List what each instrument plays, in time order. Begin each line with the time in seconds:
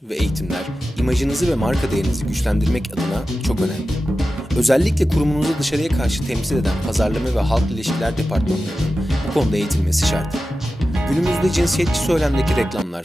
0.18 fingered electric bass G#1, clean electric guitar D#3, kick, closed hi-hat, high conga, low conga, shekere
0.50 snare, closed hi-hat, high conga, shekere
0.68 clean electric guitar C#3
0.81 closed hi-hat, high conga, shekere
0.98 fingered electric bass G#1, clean electric guitar D#3, kick, high conga
1.11 fingered electric bass G#1, kick, closed hi-hat, shekere
1.29 clean electric guitar C#3, snare, closed hi-hat, high conga
1.42 fingered electric bass F#1, closed hi-hat, high conga, shekere
1.60 clean electric guitar D#3, low conga
1.73 kick, snare, closed hi-hat, shekere
1.90 clean electric guitar D#3, closed hi-hat, high conga
2.03 fingered electric bass G#1, kick, closed hi-hat, high conga, shekere
2.21 clean electric guitar C#3, high conga
2.34 fingered electric bass B1, closed hi-hat, shekere
2.52 clean electric guitar D#3
2.66 kick, closed hi-hat, high conga, low conga, shekere
2.97 clean electric guitar E3, snare, closed hi-hat, high conga, shekere
3.13 fingered electric bass G#1, closed hi-hat
3.27 clean electric guitar B2, muted fingered electric bass stroke, closed hi-hat, high conga, shekere
3.45 fingered electric bass G#2, kick, high conga
3.57 clean electric guitar F#3, open hi-hat, low conga, shekere
3.74 closed hi-hat
3.79 high conga
3.88 fingered electric bass G#1, clean electric guitar D#3, closed hi-hat, high conga, shekere
4.05 fingered electric bass G#1, low conga
4.19 clean electric guitar C#3, kick, snare, closed hi-hat, shekere
4.38 high conga
4.50 clean electric guitar D#3, kick, closed hi-hat, high conga, shekere
4.80 fingered electric bass D#2, clean electric guitar C#3, closed hi-hat, shekere
5.11 fingered electric bass G#1, clean electric guitar D#3, kick, closed hi-hat, high conga, low conga, shekere
5.42 snare, closed hi-hat, high conga, shekere
5.58 clean electric guitar C#3
5.73 closed hi-hat, high conga, shekere
5.89 fingered electric bass G#1, clean electric guitar D#3, kick, high conga
6.04 fingered electric bass G#1, kick, closed hi-hat, low conga, shekere
6.19 clean electric guitar C#3, closed hi-hat, high conga
6.34 fingered electric bass F#1, closed hi-hat, high conga, shekere
6.50 clean electric guitar D#3, low conga
6.65 kick, snare, closed hi-hat, shekere
6.79 muted clean electric guitar stroke, closed hi-hat
6.85 high conga
6.95 fingered electric bass G#1, kick, closed hi-hat, high conga, shekere
7.11 clean electric guitar C#3, snare
7.26 fingered electric bass B1, closed hi-hat, shekere
7.41 clean electric guitar D#3
7.56 kick, closed hi-hat, shekere
7.60 high conga, low conga
7.86 clean electric guitar E3, snare, closed hi-hat, high conga, shekere
8.05 fingered electric bass G#1, closed hi-hat
8.17 clean electric guitar D#3, muted fingered electric bass stroke, closed hi-hat, high conga, shekere
8.35 fingered electric bass G#2, kick, high conga
8.47 clean electric guitar F#3, open hi-hat, low conga, shekere
8.66 snare, closed hi-hat
8.78 fingered electric bass G#1, clean electric guitar D#3, closed hi-hat, high conga, shekere
8.97 fingered electric bass G#1, low conga
9.09 clean electric guitar C#3, kick, snare, closed hi-hat, shekere
9.27 snare, high conga
9.40 clean electric guitar D#3, kick, closed hi-hat, high conga, shekere
9.60 snare
9.70 fingered electric bass D#2, clean electric guitar C#3, closed hi-hat, shekere
10.01 fingered electric bass G#1, clean electric guitar D#3 F#3 B3 D#4 G#4, kick, closed hi-hat, high conga, low conga, shekere
10.19 muted clean electric guitar stroke
10.31 muted clean electric guitar stroke, snare, closed hi-hat, high conga, shekere
10.50 clean electric guitar C#3
10.61 muted clean electric guitar stroke, closed hi-hat, shekere
10.66 high conga
10.80 fingered electric bass G#1, clean electric guitar D#3, kick, high conga
10.93 fingered electric bass G#1, clean electric guitar F#3 B3 D#4 G#4, kick, closed hi-hat, low conga, shekere
11.11 clean electric guitar C#3, muted clean electric guitar stroke, closed hi-hat, high conga
11.23 fingered electric bass F#1, clean electric guitar F#3 B3 D#4 G#4, closed hi-hat, shekere
11.43 clean electric guitar D#3, muted clean electric guitar stroke, low conga
11.55 muted clean electric guitar stroke, kick, snare, closed hi-hat, shekere
11.73 clean electric guitar D#3, closed hi-hat, high conga
11.86 fingered electric bass G#1, clean electric guitar F#3 B3 D#4 G#4, kick, snare, closed hi-hat, high conga, shekere
12.02 clean electric guitar C#3, muted clean electric guitar stroke, high conga
12.17 fingered electric bass B1, muted clean electric guitar stroke, snare, closed hi-hat, shekere
12.33 clean electric guitar D#3 B3 D#4 G#4
12.46 clean electric guitar F#3 B3 D#4 G#4, kick, snare, closed hi-hat, high conga, low conga, shekere
12.64 muted clean electric guitar stroke
12.78 muted clean electric guitar stroke, closed hi-hat, high conga, shekere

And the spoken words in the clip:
ve eğitimler imajınızı ve marka değerinizi güçlendirmek adına çok önemli. Özellikle kurumunuzu dışarıya karşı temsil eden pazarlama ve halk ilişkiler departmanlarının bu konuda eğitilmesi şart. Günümüzde cinsiyetçi söylemdeki reklamlar